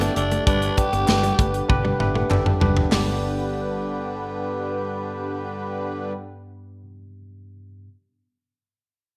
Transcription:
Already playing: tine electric piano G2 D4 G4 A4, harmonium D3 A3 G4, analog polysynth A3 G4 D5, tenor saxophone D4
0.01 clean electric guitar B3, closed hi-hat
0.16 fingered electric bass F#1, tine electric piano D4 G4 A4, tenor saxophone D4, muted clean electric guitar stroke, closed hi-hat
0.31 clean electric guitar A3, closed hi-hat
0.46 fingered electric bass G1, tine electric piano G2 D4 G4 B4, clean electric guitar G3, analog polysynth G3 D4 B4, harmonium B3, tenor saxophone D4, kick, closed hi-hat
0.62 closed hi-hat
0.77 tine electric piano D4 G4 B4, tenor saxophone G4, muted clean electric guitar stroke, kick, closed hi-hat
0.93 fingered electric bass G1, clean electric guitar B3, closed hi-hat
1.07 fingered electric bass G1, tine electric piano D4 G4 B4, muted clean electric guitar stroke, snare, clap, tambourine
1.23 clean electric guitar G3, closed hi-hat
1.38 fingered electric bass G1, clean electric guitar A3, tine electric piano D4 G4 B4, kick, closed hi-hat
1.54 closed hi-hat
1.69 fingered electric bass G1, tine electric piano D4 G4 B4, kick, high tom
1.85 clean electric guitar G3, high tom
1.99 fingered electric bass G1, tine electric piano D4 G4 B4 E5, muted clean electric guitar stroke, mid tom
2.15 clean electric guitar A3, tine electric piano F#5, mid tom
2.30 fingered electric bass G1, tine electric piano D4 G4 A4 G5, clap, mid tom
2.46 tine electric piano A5, mid tom
2.60 fingered electric bass F#1, clean electric guitar G3, tine electric piano D4 G4 B4, floor tom
2.77 floor tom
2.90 fingered electric bass G1, tine electric piano G2 B3 D4 G4, harmonium D3 B3 G4, clean electric guitar G3, analog polysynth G3 D4 B4, snare, clap, open hi-hat
2.94 tine electric piano D5

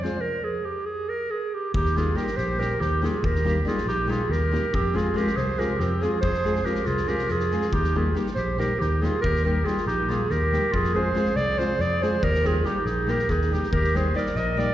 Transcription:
0.03 nylon-string guitar G#3 C4 F4 G#4, clarinet C5, snare
0.21 clarinet A#4
0.44 clarinet G#4
0.65 clarinet G4
0.85 clarinet G#4
1.09 clarinet A#4
1.31 clarinet G#4
1.54 clarinet G4
1.74 fingered electric bass D#2, clarinet D#4 G4, kick
1.85 snare
1.96 nylon-string guitar G3 A#3 D#4 G4, clarinet F4 G#4, snare
2.15 nylon-string guitar G3 A#3 D#4 G4, clarinet G4 A#4, snare
2.27 snare
2.36 fingered electric bass A#1, clarinet G4 C5, snare
2.59 nylon-string guitar G3 A#3 D#4 G4, clarinet G4 A#4, snare
2.80 fingered electric bass D#2, clarinet D#4 G4, snare
3.02 nylon-string guitar G3 A#3 D#4 G4, clarinet F4 G#4, snare
3.23 fingered electric bass D#2, clarinet G4 A#4, kick
3.35 snare
3.44 nylon-string guitar G3 A#3 D#4 G4, snare
3.65 nylon-string guitar G3 A#3 D#4 G4, clarinet F4 G#4, snare
3.77 snare
3.86 fingered electric bass A#1, clarinet D#4 G4, snare
4.07 nylon-string guitar G3 A#3 D#4 G4, clarinet F4 G#4, snare
4.29 fingered electric bass D#2, clarinet G4 A#4, snare
4.52 nylon-string guitar G3 A#3 D#4 G4, snare
4.74 fingered electric bass F2, clarinet C4 G4, kick
4.94 nylon-string guitar G#3 C4 F4 G#4, clarinet F4 G#4, snare
5.14 nylon-string guitar G#3 C4 F4 G#4, clarinet G4 A#4, snare
5.27 snare
5.36 fingered electric bass C2, clarinet G#4 C5, snare
5.57 nylon-string guitar G#3 C4 F4 G#4, clarinet G4 A#4, snare
5.79 fingered electric bass F2, clarinet C4 G4, snare
6.01 nylon-string guitar G#3 C4 F4 G#4, clarinet F4 G#4, snare
6.21 fingered electric bass F2, clarinet G#4 C5, kick
6.34 snare
6.44 nylon-string guitar G#3 C4 F4 G#4, snare
6.55 snare
6.64 nylon-string guitar G#3 C4 F4 G#4, clarinet G4 A#4, snare
6.75 snare
6.85 fingered electric bass C2, clarinet F4 G#4, snare
6.97 snare
7.07 nylon-string guitar G#3 C4 F4 G#4, clarinet G4 A#4, snare
7.18 snare
7.28 fingered electric bass F2, clarinet F4 G#4, snare
7.39 snare
7.51 nylon-string guitar G#3 C4 F4 G#4, snare
7.61 snare
7.73 fingered electric bass D#2, clarinet D#4 G4, kick
7.84 snare
7.95 nylon-string guitar G3 A#3 D#4 G4, clarinet F4 G#4
8.14 nylon-string guitar G3 A#3 D#4 G4, snare
8.26 snare
8.35 fingered electric bass A#1, clarinet G4 C5, snare
8.58 nylon-string guitar G3 A#3 D#4 G4, clarinet G4 A#4, snare
8.79 fingered electric bass D#2, clarinet D#4 G4, snare
9.01 nylon-string guitar G3 A#3 D#4 G4, clarinet F4 G#4, snare
9.21 fingered electric bass D#2, clarinet G4 A#4, kick
9.36 snare
9.44 nylon-string guitar G3 A#3 D#4 G4, clarinet G4 A#4
9.64 nylon-string guitar G3 A#3 D#4 G4, clarinet F4 G#4, snare
9.77 snare
9.86 fingered electric bass A#1, clarinet D#4 G4, snare
10.09 nylon-string guitar G3 A#3 D#4 G4, clarinet F4 G#4, snare
10.29 fingered electric bass D#2, clarinet G4 A#4, snare
10.52 nylon-string guitar G3 A#3 D#4 G4, snare
10.72 fingered electric bass F2, clarinet F4 G#4, kick
10.84 snare
10.94 nylon-string guitar G#3 C4 F4 G#4, clarinet G#4 C5
11.15 nylon-string guitar G#3 C4 F4 G#4, snare
11.25 snare
11.35 fingered electric bass C2, clarinet G#4 D5, snare
11.58 nylon-string guitar G#3 C4 F4 G#4, clarinet G#4 C5, snare
11.79 fingered electric bass F2, clarinet G#4 D5, snare
12.01 nylon-string guitar G#3 C4 F4 G#4, clarinet G#4 C5, snare
12.23 fingered electric bass D#2, clarinet G4 A#4, kick
12.34 snare
12.43 nylon-string guitar G3 A#3 D#4 G4, clarinet F4 G#4, snare
12.64 nylon-string guitar G3 A#3 D#4 G4, clarinet D#4 G4, snare
12.85 fingered electric bass A#1, clarinet D#4 G#4, snare
13.07 nylon-string guitar G3 A#3 D#4 G4, clarinet A#4, snare
13.11 clarinet G4
13.19 snare
13.29 fingered electric bass D#2, clarinet D#4 G#4, kick, snare
13.41 snare
13.51 nylon-string guitar G3 A#3 D#4 G4, clarinet D#4 G4, snare
13.63 snare
13.72 fingered electric bass D#2, clarinet G4 A#4, kick
13.84 snare
13.94 nylon-string guitar G3 A#3 D#4 G4, clarinet G#4 C5, snare
14.14 nylon-string guitar G3 A#3 D#4 G4, clarinet A#4 D5, snare
14.26 snare
14.35 fingered electric bass A#1, clarinet A#4 D#5, snare
14.57 nylon-string guitar G3 A#3 D#4 G4, clarinet A#4 D5, snare

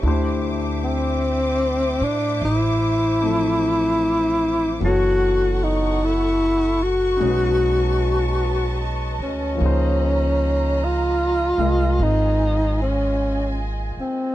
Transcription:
0.03 upright bass D2, grand piano A3 D4 E4 G4, string section C5 E5 D6
0.08 grand piano C5
0.84 tenor saxophone C4
2.01 upright bass A2, tenor saxophone D4
2.41 upright bass A1, tenor saxophone E4
3.20 grand piano F3 A3 C4 A4
4.80 upright bass F#1, grand piano E3 F#3 B3 A4, string section A4 F#5 C#6
4.85 tenor saxophone F#4, grand piano C#5
5.63 tenor saxophone D#4
6.04 tenor saxophone E4
6.83 tenor saxophone F#4
7.17 upright bass B1, grand piano G#3 D#4
7.22 grand piano C#4 F#4, string section B4 D#5 A5
7.27 grand piano B4
9.19 upright bass D2
9.23 tenor saxophone C#4
9.55 grand piano F3 A#3
9.60 upright bass C#2, grand piano D#4 G#4, string section F4 A#5
9.66 grand piano C5
10.84 tenor saxophone F4
11.58 upright bass C2, grand piano G#3 F4 A#4 D#5
11.99 upright bass G#1, tenor saxophone D#4, string section G#5
12.82 tenor saxophone C#4
13.97 tenor saxophone C4, muted upright bass stroke

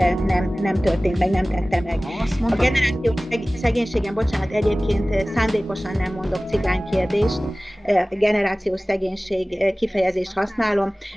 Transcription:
0.00 analog synth bass F#1, tine electric piano E3 G#3 A#3 D#4 F#4, kick, closed hi-hat, tambourine
0.18 analog synth bass E1, closed hi-hat
0.29 analog synth bass F#1, kick, closed hi-hat, tambourine
0.58 closed hi-hat
0.75 analog synth bass E1, kick, closed hi-hat
0.87 analog synth bass G#1, snare, clap, closed hi-hat, tambourine
1.16 kick, open hi-hat, tambourine
1.33 analog synth bass F#1, kick, closed hi-hat
1.45 analog synth bass G#1, closed hi-hat, tambourine
1.73 kick, closed hi-hat, tambourine
1.91 analog synth bass F#1, closed hi-hat
2.02 snare, closed hi-hat
2.20 analog synth bass E1, snare
2.31 analog synth bass F#1, snare, open hi-hat
2.49 analog synth bass B1, snare, closed hi-hat
2.60 analog synth bass C#2, tine electric piano E3 B3 D#4 F#4, kick, closed hi-hat, tambourine
2.89 closed hi-hat
3.06 kick, closed hi-hat
3.17 snare, clap, closed hi-hat, tambourine
3.46 analog synth bass B1, kick, open hi-hat, tambourine
3.64 analog synth bass B1, kick, closed hi-hat
3.75 closed hi-hat, tambourine
3.93 analog synth bass B1
4.04 closed hi-hat, tambourine
4.22 analog synth bass C#2, kick, closed hi-hat
4.33 analog synth bass C#2, snare, clap, closed hi-hat, tambourine
4.61 analog synth bass F#1, tine electric piano E3 A#3 D#4 G#4, kick, closed hi-hat, tambourine
4.79 closed hi-hat
4.91 kick, closed hi-hat, tambourine
5.20 closed hi-hat
5.37 kick, closed hi-hat
5.48 snare, clap, closed hi-hat, tambourine
5.77 analog synth bass G#1, open hi-hat, tambourine
5.95 analog synth bass G#1, kick, closed hi-hat
6.06 snare, closed hi-hat
6.24 analog synth bass F#1, snare
6.35 tine electric piano E5, snare, closed hi-hat
6.53 analog synth bass F#1, snare, closed hi-hat
6.64 analog synth bass G#1, tine electric piano G#5, closed hi-hat
6.93 analog synth bass B1, snare, closed hi-hat
7.10 snare, closed hi-hat
7.22 analog synth bass C#2, tine electric piano E3 B3 D#4 F#4, kick, crash

